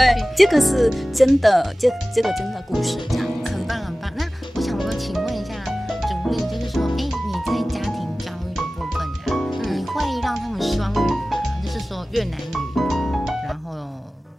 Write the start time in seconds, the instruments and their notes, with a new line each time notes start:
Already playing: upright bass F1
0.06 upright piano F#5, snare, ride
0.19 upright bass A#1, upright piano D#5, ride
0.41 upright piano F5, snare, ride
0.55 upright bass B1, upright piano D#3 G#3 C#4 F#4, hi-hat pedal
0.78 ride
0.92 upright bass C#2, ride
1.15 snare
1.27 upright bass F2, hi-hat pedal, ride
1.51 muted upright bass stroke, ride
1.64 upright bass F#2, ride
1.89 upright piano F5
2.01 upright bass G#2, hi-hat pedal, ride
2.23 upright piano F#5, snare, ride
2.37 upright bass A#2, ride
2.61 muted upright bass stroke
2.72 upright bass B2, upright piano F3 A#3 D#4 G#4, snare, hi-hat pedal
2.86 snare
2.96 muted upright bass stroke, snare
3.10 upright piano B2 E3 A#3 D#4, upright bass C#3, kick, crash
3.46 upright bass F#2, hi-hat pedal, ride
3.69 kick, ride
3.82 upright bass E2
4.05 kick
4.19 upright bass D#2, hi-hat pedal, ride
4.42 snare
4.55 upright bass C#2, upright piano C#3 F#3 B3 E4, ride
4.68 upright bass B1
4.79 upright bass G#1, upright piano C#5, snare
4.91 upright bass B1, snare, hi-hat pedal, ride
5.14 upright piano D#5, muted upright bass stroke, kick, ride
5.28 upright bass A#1, ride
5.51 snare
5.64 upright bass G#1, upright piano F#5, hi-hat pedal, ride
5.89 upright piano E5, snare, ride
6.00 upright bass C#2, upright piano G#5, ride
6.24 upright piano B2 E3 A#3 D#4
6.36 upright bass B1, hi-hat pedal, ride
6.41 upright piano D#5
6.50 snare
6.61 snare, ride
6.74 upright bass C#2, upright piano C#3 F#3 B3 E4, ride
6.87 snare
6.99 snare
7.10 upright bass D#2, upright piano B5, hi-hat pedal, ride
7.33 upright piano A#5, ride
7.46 upright bass E2, upright piano B2 E3 A#3 D#4 C#6, ride
7.69 muted upright bass stroke, kick, ride
7.83 upright bass G#2, hi-hat pedal, ride
7.87 upright piano G#5
8.18 upright bass F#2, snare, ride
8.42 kick
8.55 upright bass E2, upright piano C#6, snare, hi-hat pedal, ride
8.78 upright piano B5, muted upright bass stroke, kick
8.91 upright bass D#2, upright piano D#6, snare, ride
9.14 kick, ride
9.26 upright bass F2, upright piano C#3 B3 D#4 F#4, hi-hat pedal, ride
9.31 upright piano C#6
9.51 snare
9.64 upright bass F#2, ride
9.87 upright piano B5, ride
9.97 upright bass D#2, upright piano A5, snare, hi-hat pedal, ride
10.02 upright piano A#5
10.22 upright piano G#5, kick, ride
10.36 upright bass F#1, ride
10.59 upright piano D#3 G#3 C#4 F4
10.71 upright bass G#1, hi-hat pedal, ride
10.94 upright piano D#3 G#3 C#4 F4 B5, ride
11.08 upright bass A#1, upright piano A#5, ride
11.31 upright piano G#5, snare
11.44 upright bass C#2, hi-hat pedal, ride
11.66 snare, ride
11.79 upright bass A#1, ride
12.16 upright bass B1, hi-hat pedal, ride
12.39 muted upright bass stroke, snare, ride
12.53 upright bass C#2, upright piano C#6, ride
12.76 upright piano C#3 F#3 B3 D#4 B5
12.89 upright bass D#2, upright piano A#5, hi-hat pedal, ride
13.02 upright bass C#2
13.13 upright bass A#1, upright piano G#5
13.25 upright bass A#2, upright piano F#5, ride
13.49 upright piano D#5, kick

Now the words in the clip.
有趣，，这个是真的，这这个真的故事这样子。很棒很棒。那我想我请问一下竹丽，就是说，哎，你在家庭教育的部分啊，嗯你会让他们双语吗？就是说越南语，然后